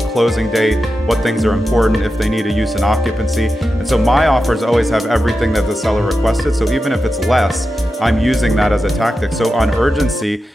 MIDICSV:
0, 0, Header, 1, 7, 480
1, 0, Start_track
1, 0, Key_signature, -1, "minor"
1, 0, Tempo, 555556
1, 1202, Time_signature, 4, 2, 24, 8
1, 8834, End_track
2, 0, Start_track
2, 0, Title_t, "Ambient pad"
2, 0, Program_c, 0, 92
2, 0, Note_on_c, 0, 65, 76
2, 0, Note_on_c, 0, 72, 67
2, 0, Note_on_c, 0, 74, 69
2, 0, Note_on_c, 0, 81, 80
2, 1181, Note_off_c, 0, 81, 0
2, 1205, Note_on_c, 0, 79, 87
2, 3086, Note_off_c, 0, 65, 0
2, 3086, Note_off_c, 0, 74, 0
2, 3087, Note_off_c, 0, 72, 0
2, 3104, Note_off_c, 0, 79, 0
2, 3119, Note_on_c, 0, 67, 69
2, 3122, Note_on_c, 0, 70, 66
2, 3122, Note_on_c, 0, 76, 69
2, 3123, Note_on_c, 0, 82, 80
2, 6926, Note_off_c, 0, 67, 0
2, 6927, Note_off_c, 0, 76, 0
2, 6928, Note_off_c, 0, 70, 0
2, 6928, Note_off_c, 0, 82, 0
2, 6960, Note_on_c, 0, 74, 68
2, 6962, Note_on_c, 0, 81, 87
2, 6963, Note_on_c, 0, 72, 70
2, 6964, Note_on_c, 0, 65, 72
2, 8834, Note_off_c, 0, 65, 0
2, 8834, Note_off_c, 0, 72, 0
2, 8834, Note_off_c, 0, 74, 0
2, 8834, Note_off_c, 0, 81, 0
2, 8834, End_track
3, 0, Start_track
3, 0, Title_t, "Kalimba"
3, 0, Program_c, 1, 108
3, 0, Note_on_c, 1, 72, 89
3, 124, Note_off_c, 1, 72, 0
3, 243, Note_on_c, 1, 65, 78
3, 366, Note_off_c, 1, 65, 0
3, 480, Note_on_c, 1, 62, 65
3, 950, Note_off_c, 1, 62, 0
3, 960, Note_on_c, 1, 74, 89
3, 1085, Note_off_c, 1, 74, 0
3, 1090, Note_on_c, 1, 62, 75
3, 1190, Note_off_c, 1, 62, 0
3, 1200, Note_on_c, 1, 72, 96
3, 1324, Note_off_c, 1, 72, 0
3, 1440, Note_on_c, 1, 65, 65
3, 1565, Note_off_c, 1, 65, 0
3, 1679, Note_on_c, 1, 62, 74
3, 2150, Note_off_c, 1, 62, 0
3, 2158, Note_on_c, 1, 74, 99
3, 2284, Note_off_c, 1, 74, 0
3, 2289, Note_on_c, 1, 62, 74
3, 2390, Note_off_c, 1, 62, 0
3, 2399, Note_on_c, 1, 72, 98
3, 2524, Note_off_c, 1, 72, 0
3, 2639, Note_on_c, 1, 65, 72
3, 2764, Note_off_c, 1, 65, 0
3, 2881, Note_on_c, 1, 62, 72
3, 3121, Note_off_c, 1, 62, 0
3, 3360, Note_on_c, 1, 74, 89
3, 3485, Note_off_c, 1, 74, 0
3, 3489, Note_on_c, 1, 62, 68
3, 3590, Note_off_c, 1, 62, 0
3, 3601, Note_on_c, 1, 72, 94
3, 3725, Note_off_c, 1, 72, 0
3, 3841, Note_on_c, 1, 64, 72
3, 3965, Note_off_c, 1, 64, 0
3, 4081, Note_on_c, 1, 62, 74
3, 4551, Note_off_c, 1, 62, 0
3, 4560, Note_on_c, 1, 74, 95
3, 4684, Note_off_c, 1, 74, 0
3, 4689, Note_on_c, 1, 62, 67
3, 4790, Note_off_c, 1, 62, 0
3, 4799, Note_on_c, 1, 72, 95
3, 4924, Note_off_c, 1, 72, 0
3, 5040, Note_on_c, 1, 64, 74
3, 5165, Note_off_c, 1, 64, 0
3, 5281, Note_on_c, 1, 62, 69
3, 5751, Note_off_c, 1, 62, 0
3, 5761, Note_on_c, 1, 74, 94
3, 5885, Note_off_c, 1, 74, 0
3, 5891, Note_on_c, 1, 62, 69
3, 5991, Note_off_c, 1, 62, 0
3, 6003, Note_on_c, 1, 72, 91
3, 6126, Note_off_c, 1, 72, 0
3, 6242, Note_on_c, 1, 69, 66
3, 6359, Note_off_c, 1, 69, 0
3, 6482, Note_on_c, 1, 60, 93
3, 6606, Note_off_c, 1, 60, 0
3, 6610, Note_on_c, 1, 74, 69
3, 6710, Note_off_c, 1, 74, 0
3, 6853, Note_on_c, 1, 74, 79
3, 6953, Note_off_c, 1, 74, 0
3, 6963, Note_on_c, 1, 74, 99
3, 7086, Note_off_c, 1, 74, 0
3, 7094, Note_on_c, 1, 62, 77
3, 7192, Note_off_c, 1, 62, 0
3, 7203, Note_on_c, 1, 72, 86
3, 7326, Note_off_c, 1, 72, 0
3, 7444, Note_on_c, 1, 65, 74
3, 7566, Note_off_c, 1, 65, 0
3, 7681, Note_on_c, 1, 62, 67
3, 8151, Note_off_c, 1, 62, 0
3, 8162, Note_on_c, 1, 74, 94
3, 8285, Note_off_c, 1, 74, 0
3, 8294, Note_on_c, 1, 62, 69
3, 8392, Note_off_c, 1, 62, 0
3, 8400, Note_on_c, 1, 72, 93
3, 8525, Note_off_c, 1, 72, 0
3, 8642, Note_on_c, 1, 65, 68
3, 8766, Note_off_c, 1, 65, 0
3, 8834, End_track
4, 0, Start_track
4, 0, Title_t, "Oud"
4, 0, Program_c, 2, 24
4, 0, Note_on_c, 2, 67, 90
4, 240, Note_off_c, 2, 67, 0
4, 243, Note_on_c, 2, 65, 88
4, 486, Note_off_c, 2, 65, 0
4, 489, Note_on_c, 2, 62, 83
4, 722, Note_off_c, 2, 62, 0
4, 726, Note_on_c, 2, 60, 81
4, 971, Note_off_c, 2, 60, 0
4, 972, Note_on_c, 2, 57, 80
4, 1653, Note_off_c, 2, 57, 0
4, 3131, Note_on_c, 2, 58, 86
4, 3369, Note_off_c, 2, 58, 0
4, 3372, Note_on_c, 2, 60, 87
4, 4090, Note_on_c, 2, 62, 87
4, 4109, Note_off_c, 2, 60, 0
4, 4567, Note_off_c, 2, 62, 0
4, 4570, Note_on_c, 2, 64, 92
4, 5037, Note_off_c, 2, 64, 0
4, 5047, Note_on_c, 2, 64, 103
4, 6236, Note_off_c, 2, 64, 0
4, 6239, Note_on_c, 2, 65, 89
4, 6926, Note_off_c, 2, 65, 0
4, 8834, End_track
5, 0, Start_track
5, 0, Title_t, "Synth stab"
5, 0, Program_c, 3, 62
5, 6953, Note_on_c, 3, 50, 94
5, 6963, Note_on_c, 3, 60, 91
5, 6971, Note_on_c, 3, 65, 106
5, 7114, Control_c, 3, 64, 127
5, 7296, Note_off_c, 3, 50, 0
5, 7301, Note_off_c, 3, 60, 0
5, 7305, Note_off_c, 3, 65, 0
5, 7312, Note_on_c, 3, 50, 96
5, 7329, Note_on_c, 3, 60, 82
5, 7348, Note_on_c, 3, 65, 101
5, 8834, Note_off_c, 3, 50, 0
5, 8834, Note_off_c, 3, 60, 0
5, 8834, Note_off_c, 3, 65, 0
5, 8834, End_track
6, 0, Start_track
6, 0, Title_t, "Analog synth bass"
6, 0, Program_c, 4, 38
6, 611, Note_on_c, 4, 36, 96
6, 762, Note_off_c, 4, 36, 0
6, 852, Note_on_c, 4, 38, 99
6, 924, Note_off_c, 4, 38, 0
6, 960, Note_on_c, 4, 33, 96
6, 1046, Note_off_c, 4, 33, 0
6, 1332, Note_on_c, 4, 43, 88
6, 1404, Note_off_c, 4, 43, 0
6, 1441, Note_on_c, 4, 33, 92
6, 1980, Note_off_c, 4, 33, 0
6, 2400, Note_on_c, 4, 38, 84
6, 2699, Note_off_c, 4, 38, 0
6, 2768, Note_on_c, 4, 38, 81
6, 3060, Note_off_c, 4, 38, 0
6, 3120, Note_on_c, 4, 40, 99
6, 3286, Note_off_c, 4, 40, 0
6, 3356, Note_on_c, 4, 34, 97
6, 3898, Note_off_c, 4, 34, 0
6, 4450, Note_on_c, 4, 38, 97
6, 4602, Note_off_c, 4, 38, 0
6, 4690, Note_on_c, 4, 40, 96
6, 4763, Note_off_c, 4, 40, 0
6, 4801, Note_on_c, 4, 34, 91
6, 4887, Note_off_c, 4, 34, 0
6, 5171, Note_on_c, 4, 45, 85
6, 5244, Note_off_c, 4, 45, 0
6, 5280, Note_on_c, 4, 34, 89
6, 5820, Note_off_c, 4, 34, 0
6, 6239, Note_on_c, 4, 40, 82
6, 6539, Note_off_c, 4, 40, 0
6, 6721, Note_on_c, 4, 34, 77
6, 6807, Note_off_c, 4, 34, 0
6, 6962, Note_on_c, 4, 38, 96
6, 7126, Note_off_c, 4, 38, 0
6, 7199, Note_on_c, 4, 33, 87
6, 7739, Note_off_c, 4, 33, 0
6, 8290, Note_on_c, 4, 36, 92
6, 8442, Note_off_c, 4, 36, 0
6, 8531, Note_on_c, 4, 38, 100
6, 8604, Note_off_c, 4, 38, 0
6, 8639, Note_on_c, 4, 33, 90
6, 8726, Note_off_c, 4, 33, 0
6, 8834, End_track
7, 0, Start_track
7, 0, Title_t, "Drums"
7, 1, Note_on_c, 9, 42, 84
7, 6, Note_on_c, 9, 69, 75
7, 88, Note_off_c, 9, 42, 0
7, 92, Note_off_c, 9, 69, 0
7, 136, Note_on_c, 9, 69, 42
7, 222, Note_off_c, 9, 69, 0
7, 241, Note_on_c, 9, 36, 96
7, 247, Note_on_c, 9, 69, 28
7, 328, Note_off_c, 9, 36, 0
7, 333, Note_off_c, 9, 69, 0
7, 480, Note_on_c, 9, 42, 92
7, 484, Note_on_c, 9, 69, 78
7, 566, Note_off_c, 9, 42, 0
7, 571, Note_off_c, 9, 69, 0
7, 616, Note_on_c, 9, 69, 41
7, 702, Note_off_c, 9, 69, 0
7, 721, Note_on_c, 9, 37, 100
7, 722, Note_on_c, 9, 36, 97
7, 726, Note_on_c, 9, 69, 33
7, 807, Note_off_c, 9, 37, 0
7, 808, Note_off_c, 9, 36, 0
7, 812, Note_off_c, 9, 69, 0
7, 959, Note_on_c, 9, 42, 93
7, 963, Note_on_c, 9, 69, 73
7, 1045, Note_off_c, 9, 42, 0
7, 1050, Note_off_c, 9, 69, 0
7, 1093, Note_on_c, 9, 69, 42
7, 1180, Note_off_c, 9, 69, 0
7, 1201, Note_on_c, 9, 36, 102
7, 1205, Note_on_c, 9, 69, 32
7, 1287, Note_off_c, 9, 36, 0
7, 1291, Note_off_c, 9, 69, 0
7, 1439, Note_on_c, 9, 42, 77
7, 1444, Note_on_c, 9, 69, 70
7, 1525, Note_off_c, 9, 42, 0
7, 1530, Note_off_c, 9, 69, 0
7, 1574, Note_on_c, 9, 69, 43
7, 1660, Note_off_c, 9, 69, 0
7, 1680, Note_on_c, 9, 36, 93
7, 1681, Note_on_c, 9, 37, 102
7, 1685, Note_on_c, 9, 69, 35
7, 1767, Note_off_c, 9, 36, 0
7, 1767, Note_off_c, 9, 37, 0
7, 1771, Note_off_c, 9, 69, 0
7, 1919, Note_on_c, 9, 42, 82
7, 1924, Note_on_c, 9, 69, 75
7, 2005, Note_off_c, 9, 42, 0
7, 2010, Note_off_c, 9, 69, 0
7, 2055, Note_on_c, 9, 69, 44
7, 2141, Note_off_c, 9, 69, 0
7, 2161, Note_on_c, 9, 36, 94
7, 2164, Note_on_c, 9, 69, 31
7, 2248, Note_off_c, 9, 36, 0
7, 2251, Note_off_c, 9, 69, 0
7, 2401, Note_on_c, 9, 42, 86
7, 2405, Note_on_c, 9, 69, 77
7, 2487, Note_off_c, 9, 42, 0
7, 2492, Note_off_c, 9, 69, 0
7, 2536, Note_on_c, 9, 69, 44
7, 2622, Note_off_c, 9, 69, 0
7, 2641, Note_on_c, 9, 36, 101
7, 2642, Note_on_c, 9, 37, 98
7, 2646, Note_on_c, 9, 69, 36
7, 2727, Note_off_c, 9, 36, 0
7, 2728, Note_off_c, 9, 37, 0
7, 2733, Note_off_c, 9, 69, 0
7, 2881, Note_on_c, 9, 42, 87
7, 2885, Note_on_c, 9, 69, 77
7, 2967, Note_off_c, 9, 42, 0
7, 2972, Note_off_c, 9, 69, 0
7, 3016, Note_on_c, 9, 69, 42
7, 3102, Note_off_c, 9, 69, 0
7, 3121, Note_on_c, 9, 36, 108
7, 3128, Note_on_c, 9, 69, 31
7, 3207, Note_off_c, 9, 36, 0
7, 3214, Note_off_c, 9, 69, 0
7, 3362, Note_on_c, 9, 42, 77
7, 3367, Note_on_c, 9, 69, 69
7, 3449, Note_off_c, 9, 42, 0
7, 3453, Note_off_c, 9, 69, 0
7, 3497, Note_on_c, 9, 69, 44
7, 3584, Note_off_c, 9, 69, 0
7, 3601, Note_on_c, 9, 36, 94
7, 3604, Note_on_c, 9, 37, 104
7, 3609, Note_on_c, 9, 69, 33
7, 3687, Note_off_c, 9, 36, 0
7, 3691, Note_off_c, 9, 37, 0
7, 3695, Note_off_c, 9, 69, 0
7, 3841, Note_on_c, 9, 42, 79
7, 3845, Note_on_c, 9, 69, 75
7, 3927, Note_off_c, 9, 42, 0
7, 3932, Note_off_c, 9, 69, 0
7, 3976, Note_on_c, 9, 69, 42
7, 4062, Note_off_c, 9, 69, 0
7, 4082, Note_on_c, 9, 36, 101
7, 4085, Note_on_c, 9, 69, 31
7, 4168, Note_off_c, 9, 36, 0
7, 4171, Note_off_c, 9, 69, 0
7, 4320, Note_on_c, 9, 42, 87
7, 4324, Note_on_c, 9, 69, 82
7, 4406, Note_off_c, 9, 42, 0
7, 4411, Note_off_c, 9, 69, 0
7, 4455, Note_on_c, 9, 69, 45
7, 4541, Note_off_c, 9, 69, 0
7, 4561, Note_on_c, 9, 36, 99
7, 4563, Note_on_c, 9, 37, 98
7, 4567, Note_on_c, 9, 69, 33
7, 4648, Note_off_c, 9, 36, 0
7, 4649, Note_off_c, 9, 37, 0
7, 4654, Note_off_c, 9, 69, 0
7, 4799, Note_on_c, 9, 42, 88
7, 4803, Note_on_c, 9, 69, 80
7, 4885, Note_off_c, 9, 42, 0
7, 4890, Note_off_c, 9, 69, 0
7, 4933, Note_on_c, 9, 69, 43
7, 5019, Note_off_c, 9, 69, 0
7, 5041, Note_on_c, 9, 36, 100
7, 5046, Note_on_c, 9, 69, 34
7, 5128, Note_off_c, 9, 36, 0
7, 5133, Note_off_c, 9, 69, 0
7, 5281, Note_on_c, 9, 42, 75
7, 5285, Note_on_c, 9, 69, 71
7, 5367, Note_off_c, 9, 42, 0
7, 5371, Note_off_c, 9, 69, 0
7, 5415, Note_on_c, 9, 69, 43
7, 5502, Note_off_c, 9, 69, 0
7, 5521, Note_on_c, 9, 36, 101
7, 5525, Note_on_c, 9, 37, 93
7, 5529, Note_on_c, 9, 69, 34
7, 5607, Note_off_c, 9, 36, 0
7, 5611, Note_off_c, 9, 37, 0
7, 5616, Note_off_c, 9, 69, 0
7, 5762, Note_on_c, 9, 42, 80
7, 5767, Note_on_c, 9, 69, 73
7, 5848, Note_off_c, 9, 42, 0
7, 5853, Note_off_c, 9, 69, 0
7, 5899, Note_on_c, 9, 69, 41
7, 5985, Note_off_c, 9, 69, 0
7, 6001, Note_on_c, 9, 36, 105
7, 6008, Note_on_c, 9, 69, 31
7, 6087, Note_off_c, 9, 36, 0
7, 6095, Note_off_c, 9, 69, 0
7, 6244, Note_on_c, 9, 42, 86
7, 6248, Note_on_c, 9, 69, 79
7, 6330, Note_off_c, 9, 42, 0
7, 6334, Note_off_c, 9, 69, 0
7, 6376, Note_on_c, 9, 69, 43
7, 6462, Note_off_c, 9, 69, 0
7, 6481, Note_on_c, 9, 36, 105
7, 6483, Note_on_c, 9, 37, 96
7, 6487, Note_on_c, 9, 69, 32
7, 6567, Note_off_c, 9, 36, 0
7, 6569, Note_off_c, 9, 37, 0
7, 6573, Note_off_c, 9, 69, 0
7, 6723, Note_on_c, 9, 42, 84
7, 6728, Note_on_c, 9, 69, 79
7, 6809, Note_off_c, 9, 42, 0
7, 6814, Note_off_c, 9, 69, 0
7, 6860, Note_on_c, 9, 69, 44
7, 6946, Note_off_c, 9, 69, 0
7, 6961, Note_on_c, 9, 36, 96
7, 6969, Note_on_c, 9, 69, 32
7, 7048, Note_off_c, 9, 36, 0
7, 7055, Note_off_c, 9, 69, 0
7, 7203, Note_on_c, 9, 42, 74
7, 7207, Note_on_c, 9, 69, 73
7, 7289, Note_off_c, 9, 42, 0
7, 7294, Note_off_c, 9, 69, 0
7, 7340, Note_on_c, 9, 69, 43
7, 7426, Note_off_c, 9, 69, 0
7, 7442, Note_on_c, 9, 36, 91
7, 7446, Note_on_c, 9, 37, 93
7, 7450, Note_on_c, 9, 69, 32
7, 7528, Note_off_c, 9, 36, 0
7, 7532, Note_off_c, 9, 37, 0
7, 7537, Note_off_c, 9, 69, 0
7, 7684, Note_on_c, 9, 42, 77
7, 7684, Note_on_c, 9, 64, 72
7, 7688, Note_on_c, 9, 69, 72
7, 7770, Note_off_c, 9, 42, 0
7, 7770, Note_off_c, 9, 64, 0
7, 7774, Note_off_c, 9, 69, 0
7, 7820, Note_on_c, 9, 69, 42
7, 7906, Note_off_c, 9, 69, 0
7, 7921, Note_on_c, 9, 36, 93
7, 7928, Note_on_c, 9, 69, 30
7, 8008, Note_off_c, 9, 36, 0
7, 8014, Note_off_c, 9, 69, 0
7, 8051, Note_on_c, 9, 64, 72
7, 8138, Note_off_c, 9, 64, 0
7, 8163, Note_on_c, 9, 42, 81
7, 8167, Note_on_c, 9, 69, 78
7, 8249, Note_off_c, 9, 42, 0
7, 8253, Note_off_c, 9, 69, 0
7, 8297, Note_on_c, 9, 69, 45
7, 8384, Note_off_c, 9, 69, 0
7, 8402, Note_on_c, 9, 36, 102
7, 8403, Note_on_c, 9, 37, 92
7, 8407, Note_on_c, 9, 69, 35
7, 8488, Note_off_c, 9, 36, 0
7, 8489, Note_off_c, 9, 37, 0
7, 8493, Note_off_c, 9, 69, 0
7, 8640, Note_on_c, 9, 42, 82
7, 8640, Note_on_c, 9, 64, 58
7, 8644, Note_on_c, 9, 69, 76
7, 8726, Note_off_c, 9, 42, 0
7, 8726, Note_off_c, 9, 64, 0
7, 8731, Note_off_c, 9, 69, 0
7, 8774, Note_on_c, 9, 69, 42
7, 8834, Note_off_c, 9, 69, 0
7, 8834, End_track
0, 0, End_of_file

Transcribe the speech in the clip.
closing date, what things are important, if they need a use and occupancy. And so, my offers always have everything that the seller requested. So, even if it's less, I'm using that as a tactic. So on urgency,